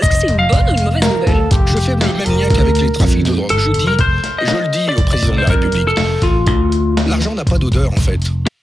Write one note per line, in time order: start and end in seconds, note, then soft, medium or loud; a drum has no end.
0.02 0.22 F1 medium
0.02 0.38 D#5 medium
0.02 kick medium
0.02 closed hi-hat medium
0.28 0.47 F1 medium
0.28 closed hi-hat medium
0.39 3.45 F5 medium
0.53 1.09 F1 loud
0.53 kick loud
0.53 closed hi-hat medium
0.77 closed hi-hat medium
1.02 1.26 A#4 loud
1.02 snare loud
1.02 closed hi-hat medium
1.27 1.46 D2 medium
1.27 1.53 A4 loud
1.27 kick medium
1.27 snare soft
1.27 closed hi-hat medium
1.51 2.08 F1 loud
1.51 2.00 G4 loud
1.51 kick loud
1.51 closed hi-hat medium
1.77 closed hi-hat medium
2.01 2.27 G4 medium
2.01 snare loud
2.01 closed hi-hat medium
2.25 2.52 F1 medium
2.25 3.25 A#4 medium
2.25 closed hi-hat medium
2.50 2.88 D2 medium
2.50 kick loud
2.50 snare soft
2.50 closed hi-hat medium
2.75 closed hi-hat medium
3.00 3.38 F2 medium
3.00 kick loud
3.00 snare soft
3.00 closed hi-hat medium
3.25 snare soft
3.25 closed hi-hat medium
3.49 3.73 G1 medium
3.49 3.87 A4 medium
3.49 closed hi-hat medium
3.74 3.98 F1 medium
3.74 closed hi-hat medium
3.87 4.01 A#4 medium
3.99 4.18 F1 loud
3.99 4.38 C5 loud
3.99 kick loud
3.99 closed hi-hat medium
4.24 snare soft
4.24 closed hi-hat medium
4.38 4.88 D#5 medium
4.48 snare medium
4.48 closed hi-hat medium
4.73 closed hi-hat medium
4.89 5.12 D5 medium
4.98 5.17 F1 medium
4.98 kick medium
4.98 closed hi-hat medium
5.13 5.35 D5 medium
5.23 5.42 C2 medium
5.23 kick medium
5.23 closed hi-hat medium
5.38 5.50 C5 medium
5.47 5.67 F2 medium
5.47 5.87 A#4 medium
5.47 kick loud
5.47 closed hi-hat medium
5.72 5.92 F1 medium
5.72 closed hi-hat medium
5.87 6.25 A4 medium
5.97 6.17 F1 medium
5.97 snare medium
5.97 closed hi-hat medium
6.22 6.47 A1 medium
6.22 6.94 F4 medium
6.22 kick medium
6.22 closed hi-hat medium
6.47 7.22 D2 medium
6.47 kick loud
6.47 closed hi-hat medium
6.72 closed hi-hat medium
6.97 snare medium
6.97 closed hi-hat medium
7.22 snare soft
7.22 closed hi-hat medium
7.47 7.66 F1 medium
7.47 kick medium
7.47 closed hi-hat medium
7.72 7.91 F1 medium
7.72 kick medium
7.72 closed hi-hat medium
7.97 8.49 F1 medium
7.97 kick loud
7.97 snare soft
7.97 closed hi-hat medium
8.22 closed hi-hat medium